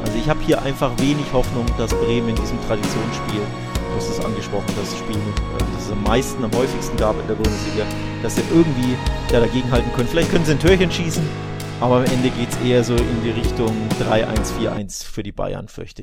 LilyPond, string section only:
\new Staff \with { instrumentName = "String section" } { \time 4/4 \key fis \mixolydian \tempo 4 = 65 << { <ais' cis'' cis'''>1~ | <ais' cis'' cis'''>1 | <dis'' ais''>2.~ <dis'' ais''>8 <gis' e''>8~ | <gis' e''>2.~ <gis' e''>8 <ais' cis'' cis'''>8 | } \\ { fis''1~ | fis''1 | gis''2.~ gis''8 fis''8~ | fis''1 | } >> }